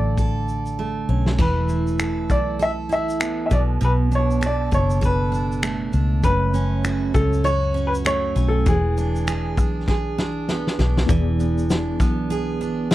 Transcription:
Already playing: A1 D3 A3 A4 D5
0.17 A4, kick, shaker
0.48 shaker
0.66 shaker
0.79 A3
1.09 B1 C#4
1.26 snare
1.38 E1 E3 B4, kick, splash
1.69 E4, shaker
1.87 shaker
1.99 A4, finger snap, shaker
2.30 B1 E4 D5, finger snap, kick, shaker
2.59 A4 E5, shaker
2.89 E4 E5, shaker
3.09 shaker
3.20 B3, finger snap, shaker
3.46 E5
3.51 B1 B2 D5, kick, shaker
3.81 B1 B2 B4, shaker
4.11 D4 C#5, shaker
4.31 shaker
4.41 A4, finger snap, shaker
4.46 D5
4.71 F#1 D4 C#5, kick, shaker
4.90 shaker
5.01 A4, kick, shaker
5.05 B4
5.32 D4, shaker
5.52 shaker
5.63 A3, finger snap, shaker
5.93 C#2 D4, shaker
6.24 F#1 F#2 B4, kick, shaker
6.54 C#4, shaker
6.84 F#4, finger snap, shaker
7.14 C#2 C#4 A4, finger snap, kick, shaker
7.33 shaker
7.44 F#4 C#5, shaker
7.74 C#4, shaker
7.87 B4
7.94 shaker
8.05 A3 C#5, finger snap, shaker
8.36 B1 C#4, shaker
8.48 A4
8.66 E1 E3 G#4, kick, shaker
8.98 D4, shaker
9.16 shaker
9.27 G#4, finger snap, shaker
9.57 B1 D4, kick, shaker
9.88 G#4, kick, snare
10.18 D4, snare
10.48 B3, snare
10.67 snare
10.79 B1 D4, snare
10.97 snare
11.06 E1 E3 B3 E4 G#4, kick, shaker
11.11 D5
11.40 B3, shaker
11.58 shaker
11.70 D4, snare, shaker
12.00 B1 B3, kick, snare, shaker
12.30 G#4, shaker
12.61 D4, shaker
12.91 B3, snare, shaker

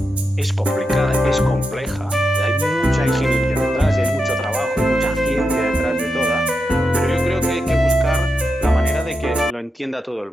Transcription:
Already playing: G2
0.17 shaker
0.42 shaker
0.66 D4 G4 C5, shaker
0.89 C2 D4 G4 C5, shaker
1.14 D4 G4 C5, shaker
1.25 D4 G4 C5
1.38 C2, shaker
1.63 shaker
1.87 G2, shaker
2.11 D5, shaker
2.35 shaker
2.59 B4, shaker
2.83 C2 C4 E4 G4, shaker
3.08 C4 E4 A4, shaker
3.22 C5
3.32 shaker
3.56 C4 E4 G4 C5, shaker
3.80 G2 E5, shaker
4.05 shaker
4.19 D5
4.29 shaker
4.53 C5, shaker
4.77 A1 C4 E4 A4 C5, shaker
5.02 shaker
5.14 C5, shaker
5.26 shaker
5.37 C4 E4 A4
5.50 C4 E4 A4 C5, shaker
5.74 E2, shaker
5.99 D5, shaker
6.22 shaker
6.47 B4, shaker
6.69 F1 C4 F4 A4, shaker
6.94 C4 F4 A4, shaker
7.07 C5, shaker
7.18 shaker
7.42 C4 F4 A4 C5, shaker
7.67 C2 E5, shaker
7.90 shaker
8.05 D5
8.14 shaker
8.38 C5, shaker
8.62 D2 D4 F4 A4 E5, shaker
8.87 shaker
9.00 shaker
9.11 shaker
9.23 D4 F4 A4
9.35 D4 F4 A4 D5, shaker

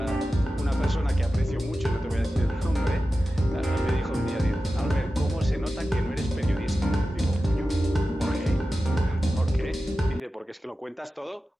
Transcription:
0.07 G1 C4 D4 F4 G4, djembe slap, shaker
0.21 C5, closed hi-hat, shaker
0.33 C4 D#4 G#4 A#4, kick, closed hi-hat, djembe tone, shaker
0.46 cross-stick
0.58 A#1 G3, closed hi-hat, djembe tone, shaker
0.72 C4 D#4 G#4 A#4, closed hi-hat, shaker
0.84 C4, kick, cross-stick, closed hi-hat, shaker
0.97 A#1
1.09 C5, closed hi-hat, djembe bass, shaker
1.23 closed hi-hat, djembe slap, shaker
1.34 A#2 G4, kick, closed hi-hat, shaker
1.48 D#4
1.60 closed hi-hat, shaker
1.74 A#1 G4, closed hi-hat, shaker
1.85 kick, cross-stick, closed hi-hat, shaker
1.99 A#3
2.10 A#1, djembe tone, shaker
2.25 C5, closed hi-hat, shaker
2.36 C4 D#4 G#4 A#4, kick, closed hi-hat, djembe tone, shaker
2.50 cross-stick
2.62 A#1 G3, closed hi-hat, djembe tone, shaker
2.75 C4 D#4 G#4 A#4, closed hi-hat, djembe slap, shaker
2.87 C4, kick, cross-stick, closed hi-hat, shaker
3.01 A#1
3.12 C5, kick, closed hi-hat, djembe tone, djembe bass, shaker
3.26 closed hi-hat, djembe slap, shaker
3.38 A#2 C4 D#4 G4 G#4 A#4, kick, closed hi-hat, shaker
3.51 D#4
3.63 C4 D#4 G#4 A#4, closed hi-hat, djembe slap, djembe bass, shaker
3.77 F1 G4, closed hi-hat, shaker
3.89 kick, cross-stick, closed hi-hat, shaker
4.02 A#3
4.14 A#2, djembe slap, shaker
4.28 C5, closed hi-hat, shaker
4.39 C4 D4 D#4 F4 A#4, kick, closed hi-hat, djembe tone, low conga, shaker
4.54 cross-stick
4.65 C2 G3, open hi-hat, djembe tone, shaker
4.79 D4 D#4 F4 A#4, closed hi-hat, mid tom, high conga, shaker
4.90 C4, kick, cross-stick, closed hi-hat, shaker
5.04 C2
5.16 C5, open hi-hat, mid tom, high conga, djembe bass, low conga, shaker
5.29 closed hi-hat, djembe slap, shaker
5.41 G1 G4, kick, closed hi-hat, high conga, shaker
5.55 D#4
5.66 open hi-hat, high conga, shaker
5.80 C2 G4, closed hi-hat, low conga, shaker
5.92 kick, cross-stick, closed hi-hat, shaker
6.06 A#3, high conga
6.17 C2, open hi-hat, mid tom, djembe tone, shaker
6.31 C5, closed hi-hat, shaker
6.43 C4 D4 D#4 F4 A#4, kick, closed hi-hat, low conga, shaker
6.57 cross-stick
6.68 C2 G3, open hi-hat, djembe tone, shaker
6.82 D4 D#4 F4 A#4, closed hi-hat, mid tom, djembe slap, shaker
6.94 C4, kick, cross-stick, closed hi-hat, shaker
7.08 C2
7.19 C5, open hi-hat, mid tom, high conga, djembe tone, djembe bass, low conga, shaker
7.33 closed hi-hat, djembe slap, shaker
7.44 G1 D4 D#4 F4 G4 A#4, kick, closed hi-hat, shaker
7.58 D#4
7.69 open hi-hat, djembe slap, djembe bass, shaker
7.84 C2 G4, closed hi-hat, shaker
7.95 kick, cross-stick, closed hi-hat, shaker
8.09 A#3, high conga
8.21 C2 D4 D#4 F4 A#4, open hi-hat, djembe slap, high conga, shaker
8.35 C5, closed hi-hat, shaker
8.46 C4 D#4 G4 A#4, kick, closed hi-hat, djembe tone, low conga, shaker
8.60 cross-stick
8.71 D#2 G3, open hi-hat, djembe tone, shaker
8.85 C4 D#4 G4 A#4, closed hi-hat, mid tom, high conga, shaker
8.97 C4, kick, cross-stick, closed hi-hat, shaker
9.11 D#2
9.23 C5, open hi-hat, mid tom, high conga, djembe bass, low conga, shaker
9.36 closed hi-hat, djembe slap, shaker
9.48 D#1 G4, kick, closed hi-hat, high conga, shaker
9.62 D#4
9.74 open hi-hat, high conga, shaker
9.87 D#2 G4, closed hi-hat, low conga, shaker
9.99 kick, cross-stick, closed hi-hat, shaker
10.12 A#3, high conga

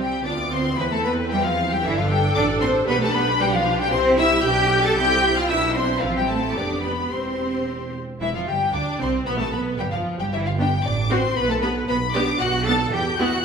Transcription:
Already playing: C2 G3 C4 G4
0.00 G5
0.24 D2 B3 D4 F4 D5 D6
0.52 C4 C5 C6
0.77 E2 B3 C4 E4 B4 B5
0.91 A3 A4 A5
1.04 B3 B4 B5
1.29 G3 E4 G4 G5
1.43 F3 F4 F5
1.70 G3 G4 G5
1.82 G1 E3 D4 E4 A4 E5
1.96 F3 F4 F5
2.09 G3 G4 G5
2.35 A1 D4 D5 D6
2.62 C4 C5 C6
2.86 B1 B3 D4 G4 B4 B5
3.00 A3 A4 A5
3.13 B3 B4 B5
3.39 G3 G4 G5
3.51 F3 F4 F5
3.79 G3 G4 G5
3.91 C2 C4 E4 G4 C5 C6
4.18 E4 E5 E6
4.44 B1 D4 G4 G5 G6
4.84 A4 A5 A6
4.97 C2 C4 E4 G4 G5 G6
5.36 F4 F5 F6
5.49 B1 D4 E4 E5 E6
5.75 C4 C5 C6
6.02 A1 F3 C4 F4 F5
6.16 G3 G4 G5
6.28 A3 A4 A5
6.55 F1 B3 D4 G4 D5 D6
6.83 B3 B4 B5
7.10 E1 C4 G4 C5 C6
8.20 E1 E3 E4 E5
8.33 F1 F3 F4 F5
8.46 G1 G3 G4 G5
8.73 D2 D4 D5 D6
8.98 C2 C4 C5 C6
9.26 B1 B3 B4 B5
9.39 A1 A3 A4 A5
9.52 B1 B3 B4 B5
9.78 G1 G3 G4 G5
9.90 F1 F3 F4 F5
10.18 G1 G3 G4 G5
10.31 G1 E3 E4 E5
10.45 F3 F4 F5
10.58 G3 B3 D4 G4 G5
10.84 A1 D4 D5 D6
11.10 C4 F#4 C5 C6
11.35 B1 B3 B4 B5
11.49 A3 A4 A5
11.61 B3 G4 B4 B5
11.87 B1 B3 B4 B5
12.13 B3 D4 G4 D5 D6
12.39 B1 F#4 F#5 F#6
12.65 B3 D4 A4 A5 A6
12.92 E2 G4 G5 G6
13.19 B3 E4 F#4 F#5 F#6

